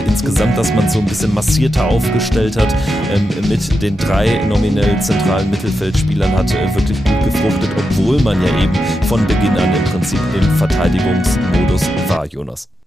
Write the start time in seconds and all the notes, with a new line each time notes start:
0.08 G#3, muted clean electric guitar stroke, kick, open hi-hat, shekere
0.23 C#3, muted clean electric guitar stroke, closed hi-hat, shekere
0.36 B1 F#3 A3 B3 D#4 F#4, kick, closed hi-hat, shekere
0.51 closed hi-hat, shekere
0.64 D#2 F#3 A3 F#4, snare, closed hi-hat, shekere
0.79 F#3 A3 D#4 F#4, snare, closed hi-hat, shekere
0.92 muted clean electric guitar stroke, closed hi-hat, shekere
1.07 muted clean electric guitar stroke, snare, closed hi-hat, shekere
1.19 B1 F#3, muted clean electric guitar stroke, open hi-hat, shekere
1.34 muted clean electric guitar stroke, shekere
1.48 D#3, kick, closed hi-hat, shekere
1.62 muted clean electric guitar stroke, shekere
1.75 F#3 A3 D#4 F#4, kick, snare, closed hi-hat, shekere
1.90 B2 F#3, muted clean electric guitar stroke, kick, closed hi-hat, shekere
2.03 F#3 A3 D#4 F#4, closed hi-hat, shekere
2.19 shekere
2.31 B2 G#3, muted clean electric guitar stroke, kick, closed hi-hat, shekere
2.46 muted clean electric guitar stroke, closed hi-hat, shekere
2.58 C#2 G#3 B3 C#4 G#4, muted clean electric guitar stroke, kick, closed hi-hat, shekere
2.74 kick, closed hi-hat, shekere
2.87 E2 E3 B3 C#4 G#4, snare, closed hi-hat, shekere
3.01 F#3 B3 C#4 G#4, snare, closed hi-hat, shekere
3.15 muted clean electric guitar stroke, closed hi-hat, shekere
3.30 muted clean electric guitar stroke, snare, closed hi-hat, shekere
3.43 G#1 F#3, muted clean electric guitar stroke, open hi-hat, shekere
3.58 muted clean electric guitar stroke, shekere
3.70 E3, kick, closed hi-hat, shekere
3.86 muted clean electric guitar stroke, shekere
3.99 G#1 E3 B3 C#4, muted clean electric guitar stroke, closed hi-hat, shekere
4.13 F#3, muted clean electric guitar stroke, kick, closed hi-hat, shekere
4.26 E3 B3 C#4 G#4, closed hi-hat, shekere
4.41 E2, closed hi-hat, shekere
4.54 B3, muted clean electric guitar stroke, kick, open hi-hat, shekere
4.69 C#3, muted clean electric guitar stroke, closed hi-hat, shekere
4.82 B1 F#3 G#3 A3 D#4 F#4, kick, closed hi-hat, shekere
4.97 closed hi-hat, shekere
5.10 D#2 F#3 A3 D#4 F#4, snare, closed hi-hat, shekere
5.25 F#3 A3 D#4 F#4, snare, closed hi-hat, shekere
5.38 muted clean electric guitar stroke, closed hi-hat, shekere
5.53 muted clean electric guitar stroke, snare, closed hi-hat, shekere
5.66 B1 F#3, muted clean electric guitar stroke, open hi-hat, shekere
5.81 muted clean electric guitar stroke, shekere
5.94 D#3, kick, closed hi-hat, shekere
6.09 muted clean electric guitar stroke, shekere
6.21 F#3 A3 F#4, kick, snare, closed hi-hat, shekere
6.37 B2 F#3, muted clean electric guitar stroke, kick, closed hi-hat, shekere
6.50 B1 A3 D#4 F#4, muted clean electric guitar stroke, closed hi-hat, shekere
6.67 shekere
6.78 C#2 G#3, muted clean electric guitar stroke, kick, closed hi-hat, shekere
6.93 muted clean electric guitar stroke, snare, closed hi-hat, shekere
7.06 C#2 E3 C#4 G#4, muted clean electric guitar stroke, kick, closed hi-hat, shekere
7.21 kick, closed hi-hat, high conga, shekere
7.34 E2 E3 B3 C#4 G#4, snare, closed hi-hat, shekere
7.48 F#3 B3 C#4 G#4, snare, closed hi-hat, shekere
7.61 C#3 F#3 B3 D#4, muted clean electric guitar stroke, closed hi-hat, shekere
7.77 muted clean electric guitar stroke, snare, closed hi-hat, shekere
7.90 G#1 F#3, muted clean electric guitar stroke, open hi-hat, high conga, shekere
8.05 muted clean electric guitar stroke, shekere
8.18 E3, kick, closed hi-hat, shekere
8.32 C#3 F#3 B3 D#4, muted clean electric guitar stroke, shekere
8.45 G#1 E3 B3 C#4 G#4, closed hi-hat, high conga, shekere
8.61 F#3, muted clean electric guitar stroke, kick, closed hi-hat, high conga, shekere
8.74 E3 B3 C#4 G#4, closed hi-hat, high conga, shekere
8.88 E2, snare, closed hi-hat, high conga, shekere
9.02 G#3, muted clean electric guitar stroke, kick, open hi-hat, shekere
9.17 F#2 C#3 F#3 B3 D#4, muted clean electric guitar stroke, closed hi-hat, shekere
9.30 B1 F#3 G#3 A3 D#4 F#4, kick, closed hi-hat, shekere
9.45 C#3 F#3 B3 D#4, closed hi-hat, high conga, shekere
9.57 D#2 F#3 A3 D#4 F#4, snare, closed hi-hat, shekere
9.73 C#3 F#3 A3 B3 D#4 F#4, snare, closed hi-hat, shekere
9.86 muted clean electric guitar stroke, closed hi-hat, shekere
10.01 muted clean electric guitar stroke, snare, closed hi-hat, shekere
10.13 B1 C#3 F#3 B3 D#4 D#5, muted clean electric guitar stroke, open hi-hat, high conga, shekere
10.29 E5, muted clean electric guitar stroke, shekere
10.41 D#3 F#5, kick, closed hi-hat, shekere
10.57 muted clean electric guitar stroke, shekere
10.70 F#3 A3 D#4 F#4, kick, closed hi-hat, high conga, shekere
10.84 B2 F#3 G#5, muted clean electric guitar stroke, kick, snare, closed hi-hat, high conga, shekere
10.98 F#3 A3 D#4 F#4 F#5, closed hi-hat, high conga, shekere
11.14 shekere
11.26 B1 C#3 F#3 G#3 B3 D#4, muted clean electric guitar stroke, kick, closed hi-hat, high conga, shekere
11.41 muted clean electric guitar stroke, closed hi-hat, shekere
11.54 C#2 E3 G#3 B3 C#4 G#4, kick, closed hi-hat, shekere
11.69 kick, closed hi-hat, shekere
11.81 E2 B3 C#4 G#4, snare, closed hi-hat, shekere
11.96 F#3 B3 C#4 G#4, snare, closed hi-hat, shekere
12.09 C#3 F#3 B3 D#4, muted clean electric guitar stroke, closed hi-hat, shekere